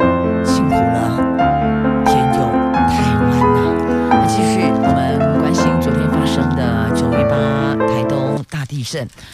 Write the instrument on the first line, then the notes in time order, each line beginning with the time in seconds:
grand piano
0.00 F2 C5
0.24 A3
0.48 C4
0.71 A4 F5
0.97 E4
1.18 C4
1.39 D2 F5
1.62 A3
1.84 C4
2.06 A4 G5
2.30 F4
2.53 C4
2.74 E2 G#5
2.98 G#3
3.21 B3
3.41 G#4 B5
3.65 E4
3.88 B3
4.11 A2 G5
4.38 A3
4.62 C4 E4
4.83 F2 F5
5.09 A3
5.20 E5
5.35 C4 E4
5.58 E2 C5
5.86 A3
6.11 C4 E4
6.38 E2
6.63 G#3
6.90 B3 E4
7.12 A2 D5
7.37 A3
7.60 E4
7.80 A4 C5
8.04 E4
8.26 A3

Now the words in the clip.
辛苦了，天佑台湾呐、来继续，我们关心昨天发生的九一八台东大地震。